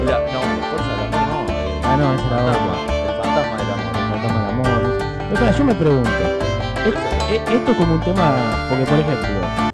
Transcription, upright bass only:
0.07 D2
0.78 A1
1.48 D2
2.18 A1
2.88 D2
3.59 A1
4.30 G1
4.64 G1
5.00 A1
5.35 A#1
5.71 C2
6.41 G1
7.11 D2
7.82 A1
8.52 D2
9.22 A1

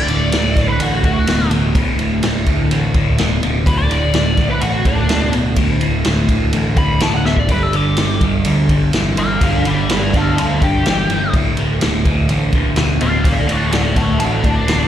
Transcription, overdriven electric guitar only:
0.10 D2 A2
0.34 D2 A2
0.58 D2 A2
0.82 D2 A2
1.05 D2 A2
1.29 D2 B2
1.52 D2 B2
1.76 D2 A2
1.99 D2 A2
2.24 D2 A2
2.47 D2 A2
2.71 D2 A2
2.95 D2 A2
3.18 D2 B2
3.42 D2 B2
3.67 D2 A2
3.89 D2 A2
4.15 D2 A2
4.38 D2 A2
4.62 D2 A2
4.86 D2 A2
5.09 D2 B2
5.34 D2 B2
5.57 D2 A2
5.80 D2 A2
6.05 D2 A2
6.28 D2 A2
6.53 D2 A2
6.76 D2 A2
7.01 D2 B2
7.25 D2 B2
7.49 G2 D3
7.74 G2 D3
7.98 G2 D3
8.23 G2 D3
8.46 G2 D3
8.70 G2 D3
8.95 G2 E3
9.18 G2 E3
9.42 G2 D3
9.66 G2 D3
9.90 G2 D3
10.15 G2 D3
10.38 G2 D3
10.63 G2 D3
10.86 G2 E3
11.11 G2 E3
11.35 D2 A2
11.59 D2 A2
11.82 D2 A2
12.06 D2 A2
12.30 D2 A2
12.54 D2 A2
12.77 D2 B2
13.01 D2 B2
13.23 D2 A2
13.47 D2 A2
13.72 D2 A2
13.96 D2 A2
14.19 D2 A2
14.44 D2 A2
14.67 D2 B2

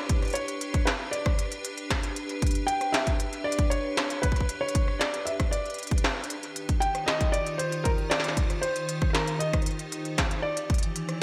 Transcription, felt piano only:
Already playing: D5
0.34 C#5
0.85 B4
1.11 D5
2.67 G5
2.92 E5
3.44 D5
3.70 C#5
4.22 B4
4.61 C#5
4.99 D5
5.25 E5
5.51 D5
6.80 G5
7.06 D#5
7.32 D5
7.58 C5
7.84 A#4
8.10 D5
8.61 C5
9.13 A#4
9.39 D#5
10.42 D5

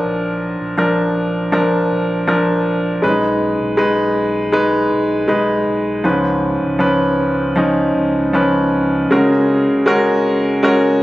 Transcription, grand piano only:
Already playing: F3 D4 A#4
0.77 F3 D4 A#4
1.52 F3 D4 A#4
2.27 F3 D4 A#4
3.02 G#3 C#4 B4
3.09 D#4
3.77 G#3 D#4 B4
4.52 G#3 D#4 B4
5.28 G#3 D#4 B4
6.04 G#2 F3 C#4 B4
6.79 F3 C#4 B4
7.56 F3 C#4 D#4
8.33 F3 C#4 B4
9.11 C#3 G#3 C#4 F#4 A#4
9.86 G#3 C#4 F#4 A#4
10.63 G#3 C#4 F#4 A#4

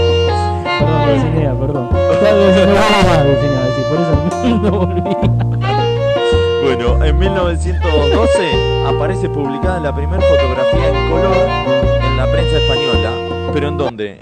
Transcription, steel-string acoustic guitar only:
Already playing: F2 D4
0.09 F4
0.27 F3
0.65 D4
0.82 A#2
1.37 F3
1.75 F4
1.93 F2 F4
2.30 F4
2.47 F3
2.85 D4
3.02 A#2
3.57 F3
3.96 F4
4.13 F2 D4
4.31 F4
4.51 F4
4.67 F3
5.05 D4
5.23 A#2
5.78 F3
6.16 F4
6.33 F2 F4
6.70 F4
6.88 F3
7.25 D4
7.42 D#3
7.97 G3
8.35 A#4
8.52 A#2 G4
8.90 G4
9.08 G3
9.45 A#3
9.63 D#3
10.18 G3
10.55 A#3
10.73 A#2 G4
11.11 A#3
11.28 D3
11.65 C3
11.84 A#2
12.39 F3
12.76 F4
12.93 F2 F4
13.30 F4
13.48 F3
13.85 D4

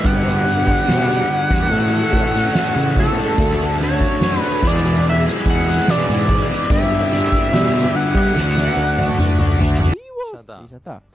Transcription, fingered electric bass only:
0.04 G2
0.89 B2
1.50 E2
1.71 A2
2.13 A2
2.76 C#3
3.38 D2
4.21 F#2
4.62 E2
5.46 E2
6.09 G#2
6.70 G2
7.53 B2
8.15 G3
8.35 D2
8.77 D2
9.38 C#2
9.59 D2
9.79 E2

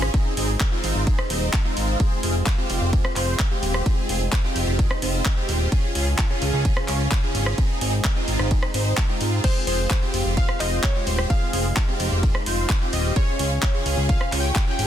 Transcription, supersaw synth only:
Already playing: C#4 F4 G#4
0.14 C4 D#4 G#4
0.37 C4 D#4 G#4
0.72 C4 D#4 F4
1.07 D#4 G#4
1.30 C4 D#4 C5
1.65 C4 D#4 F4
2.00 G#4
2.23 C4 F4 G#4
2.58 C4 F4 G4
2.93 C4 G#4
3.16 C4 F4 C5
3.51 C4 F4 G4
3.86 C4 F4 G#4
4.09 C4 F4 G#4
4.44 C4 F4 G4
4.79 C4 F4 G#4
5.02 C4 F4 C5
5.37 C4 F4 G4
5.72 C#4 F4 G#4
5.95 C#4 F4 G#4
6.30 C#4 F4 G#4
6.65 C#4 G#4
6.88 C#4 F4 C#5
7.23 C#4 F4 G#4
7.58 C4 D#4 G#4
7.81 C4 D#4 G#4
8.16 C4 D#4 F4
8.51 C4 D#4 G#4
8.74 C4 D#4 C5
9.09 C4 D#4 F4
9.44 C4 G#4
9.67 C4 F4 G#4
10.02 C4 F4 G4
10.60 C4 F4 C5
10.95 C4 F4 G4
11.30 C4 F4 G#4
11.53 C4 F4 G#4
11.88 C4 F4 G4
12.23 C4 F4 G#4
12.47 C4 F4 C5
12.81 C4 F4 G4
13.16 C#4 F4 G#4
13.40 C#4 F4 G#4
13.74 C#4 F4 G#4
14.09 C#4 F4 G#4
14.32 C#4 F4 C#5
14.67 C#4 F4 G#4

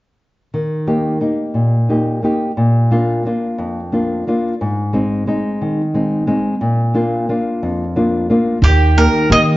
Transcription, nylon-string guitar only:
0.54 D#3
0.87 A#3 D#4 G4
1.21 A#3 D#4 G4
1.54 A#2
1.89 A#3 D#4 G4
2.23 A#3 D#4 G4
2.57 A#2
2.91 A#3 D4 F4
3.25 A#3 D4 F4
3.58 F2
3.92 A#3 D4 F4
4.27 A#3 D4 F4
4.61 G#2
4.93 G#3 C4 D#4
5.27 G#3 C4 D#4
5.61 D#3
5.94 G#3 C4 D#4
6.27 G#3 C4 D#4
6.61 A#2
6.94 A#3 D4 F4
7.29 A#3 D4 F4
7.63 F2
7.96 A#3 D4 F4
8.30 A#3 D4 F4
8.64 D#3
8.97 A#3 D#4 G4
9.29 A#3 D#4 G4

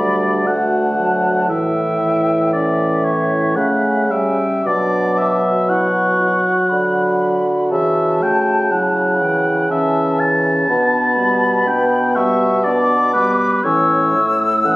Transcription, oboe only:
Already playing: D5
0.47 F#5
1.49 E5
2.53 D5
3.04 C#5
3.56 F#5
4.11 E5
4.66 D5
5.18 E5
5.69 F#5
7.72 E5
8.23 G5
8.72 F#5
9.71 E5
10.20 A5
11.67 G5
12.16 E5
12.64 D5
13.13 B4
13.64 C#5
14.64 F#5

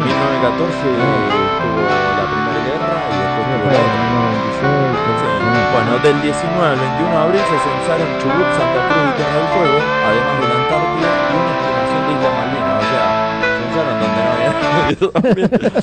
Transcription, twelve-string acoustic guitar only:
0.09 C3 E3 G3 C4 E4 C5
0.70 G3 C4 E4 C5
1.29 G3 C4 E4 C5
1.90 D3 A3 D4 F#4 A4
2.51 A3 D4 F#4 A4
3.11 A3 D4 F#4 A4
3.74 C3 E3 G3 C4 E4 C5
4.32 G3 C4 E4 C5
4.94 G3 C4 E4 C5
5.54 D3 A3 D4 F#4 A4
6.15 A3 D4 F#4 A4
6.75 A3 D4 F#4 A4
7.37 C3 E3 G3 C4 E4 C5
7.97 G3 C4 E4 C5
8.58 G3 C4 E4 C5
9.18 D3 A3 D4 F#4 A4
9.78 A3 D4 F#4 A4
10.09 D4 F#4 A4
10.41 A3 D4 F#4 A4
10.71 D4 A4
11.01 C3 E3 G3 C4 E4 C5
11.60 G3 C4 E4 C5
12.21 G3 C4 E4 C5
12.81 A2 E3 A3 C#4 E4 A4
13.41 A3 C#4 E4 A4
13.71 A3 C#4 E4 A4
14.02 A3 C#4 E4 A4
14.32 A3 C#4 E4 A4
14.62 D3 A3 D4 F#4 A4

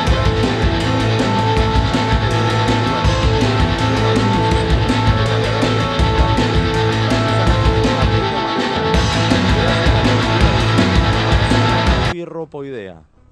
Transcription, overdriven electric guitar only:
Already playing: A3 C#4 A4
0.09 A2 E3 A3 C#4 A4
0.46 A2 E3 A3 C#4 A4
0.65 A3 C#4 A4
1.01 A3 C#4 A4
1.19 E3 A3 C#4 A4
1.58 A2 E3 A3 C#4 A4
1.94 A2 E3 A3 C#4 A4
2.12 A3 C#4 A4
2.50 A3 C#4 A4
2.68 E3 A3 C#4 A4
3.06 A2 E3 A3 C#4 A4
3.42 A2 E3 A3 C#4 A4
3.61 A3 C#4 A4
3.97 A3 C#4 A4
4.16 E3 A3 C#4 A4
4.50 A2 E3 A3 C#4 A4
4.88 A2 E3 A3 C#4 A4
5.06 A3 C#4 A4
5.44 A3 C#4 A4
5.62 E3 A3 C#4 A4
5.98 A2 E3 A3 C#4 A4
6.37 A2 E3 A3 C#4 A4
6.56 A3 C#4 A4
6.91 A3 C#4 A4
7.08 E3 A3 C#4
7.12 A4
7.45 A2 E3 A3 C#4 A4
7.84 A2 E3 A3 C#4 A4
8.02 A3 C#4 A4
8.40 A3 C#4 A4
8.56 E3 A3 C#4 A4
8.93 A2 E3 A3 C#4 E4
9.12 A2 E3 A3 C#4 E4
9.27 A2 E3 A3 C#4 E4
9.47 A2 E3 A3 C#4 E4
9.66 A2 E3 A3 C#4 E4
9.84 A2 E3 A3 C#4 E4
10.03 A2 E3 A3 C#4 E4
10.21 A2 E3 A3 C#4 E4
10.38 A2 E3 A3 C#4 E4
10.58 A2 E3 A3 C#4 E4
10.77 A2 E3 A3 C#4 E4
10.95 A2 E3 A3 C#4 E4
11.15 A2 E3 A3 C#4 E4
11.33 A2 E3 A3 C#4 E4
11.52 A2 E3 A3 C#4 E4
11.70 A2 E3 A3 C#4 E4
11.88 E2 B2 E3 G#3 B3 E4
12.05 E2 B2 E3 G#3 B3 E4

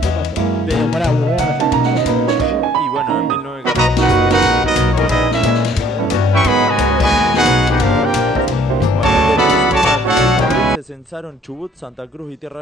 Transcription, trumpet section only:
3.66 F#4 A#4 D#5 B5
3.77 F#4 B4 D#5 A#5
3.99 D#4 A#4 B4 F#5
4.31 D#4 A#4 B4 F#5
4.65 B3 F#4 A#4 D#5
4.93 C#5
4.97 B3 F#4 A#4 D#5
5.09 B3 E4 G#4 D#5
5.30 C#4 G#4 A#4 E5
6.34 B4 E5 G5 C#6
6.46 G#4 D#5 F#5 B5
6.68 F#4 B4 D#5 G#5
7.01 F#4 B4 D#5 G#5
7.36 D#4 G#4 B4 F#5
7.70 D#4 G#4 B4 F#5
7.81 D4 G4 A#4 F5
8.03 F4 A#4 D5 G5
9.02 F#4 C#5 D5 A5
9.37 A4 D5 F#5 B5
9.72 F#4 C#5 D5 A5
9.84 F#4 C#5 D5 A5
10.07 D4 A4 C#5 F#5
10.40 E4 B4 C#5 G#5

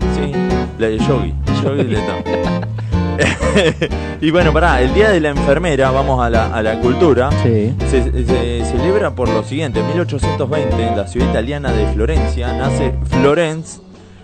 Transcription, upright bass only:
0.00 B1
0.31 muted upright bass stroke
0.49 D2
0.98 C#2
1.46 G#2
1.95 F2
2.44 A2
2.92 F2
3.40 D2
3.89 D#2
4.38 C2
4.87 D2
5.35 A#1
5.84 C2
6.33 E2
6.81 F2
7.29 G2
7.78 C2
8.26 D2
8.76 F2
9.24 A2
9.73 A2
10.21 G2
10.69 F2
11.18 D2
11.66 C2
12.14 D2
12.63 C2
13.11 A#1

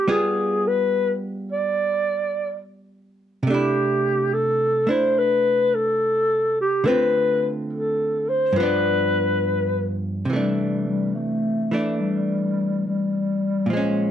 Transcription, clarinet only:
Already playing: G4
0.11 G#4
0.68 B4
1.52 D5
3.49 G4
4.33 A4
4.90 C5
5.18 B4
5.75 A4
6.61 G4
6.86 B4
7.73 A4
8.29 C5
8.57 B4
10.30 G3
10.87 G3
11.15 A3
12.01 G3
12.87 G3
13.71 G#3

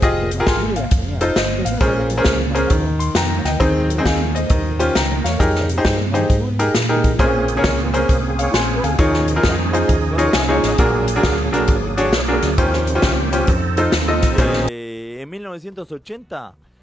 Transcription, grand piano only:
Already playing: C5
0.03 F4 G4 G#4 D#5
0.40 F4 G4 G#4 A#4
0.47 G#5 C6
0.76 F5
1.21 D#4 F4 A4 C5
1.36 C5 D#5
1.65 F5
1.81 A#2 C#4 G#4 A#4 C5
2.18 C#4 G#4 A#4 C5
2.55 C#4 G#4 A#4 C5
2.71 D#3
2.99 C6
3.16 G5 A#5
3.45 D#5 G5
3.60 D#3 C4 D#4 G#4 C5
3.98 C4 D#4 G#4 C5
4.06 F5 G#5
4.35 C5 D#5
4.50 D#3
4.79 C#4 F4 G4 C5
4.95 G5 A#5
5.24 C#5 F5
5.40 D#4 G4 G#4 A#4
5.78 D#4 G4 G#4 C5
6.14 D#4 G4 G#4 C5
6.59 D#4 G4 G#4 A#4
6.89 D#4 G4 G#4 A#4
7.19 A#2 C#4 G#4 A#4 C5
7.57 C#4 G#4 A#4 C#5
7.94 C#4 G#4 A#4 C5
8.39 C#5 F5
8.54 G#5 C6
8.84 F5 G#5
8.99 D#3 D#4 F4 G#4 C#5
9.36 D#4 F4 G#4 A#4
9.73 D#4 F4 G#4 C5
10.18 D#4 F4 G#4 C#5 D#5
10.34 G#5
10.49 D#4 F4 G#4 C#5
10.79 A#2 D4 F#4 G#4 A#4
11.16 D4 F#4 G#4 A#4
11.53 D4 F#4 G#4 A#4
11.97 D4 F#4 G#4 C#5
12.28 D4 F#4 G#4 A#4
12.58 D#3 C#4 F4 G4 C5
12.95 C#4 F4 G4 C5
13.32 C#4 F4 G4 C5
13.78 D#4 F4 A4 C5
14.08 D#4 F4 A4 D#5
14.38 A#2 C#4 D#4 G#4 C5

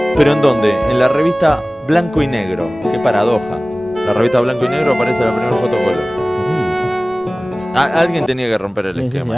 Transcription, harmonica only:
Already playing: C5
0.16 C#5
3.96 A4
4.19 C5
4.41 D5
4.63 F5
5.51 G4 B4 D5
5.73 C5
5.94 A4
6.17 F#4

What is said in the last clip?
¿Pero en dónde? En la revista Blanco y Negro. Qué paradoja. La revista Blanco y Negro aparece la primera foto color. Terrible. Bueno, alguien tenía que romper el Sí, sí, sí, esquema.